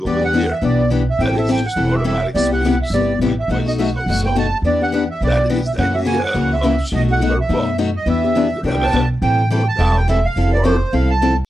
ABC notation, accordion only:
X:1
M:4/4
L:1/16
Q:"Swing" 1/4=210
K:Em
V:1 name="Accordion"
d2 f4 e2 d4 z2 e2 | g2 e2 g2 f4 e2 e3 z | d2 f4 e2 d4 z2 e2 | f2 ^d2 e2 f4 g2 a3 z |
d2 f4 e2 d4 z2 e2 | f2 e2 ^g2 f4 e2 e3 z | ^d2 f4 e6 z2 d2 | e8 g2 a4 z2 |
[K:Am] g4 g2 a4 g2 e2 f2- | f2 d2 c4 f2 a4 z2 |]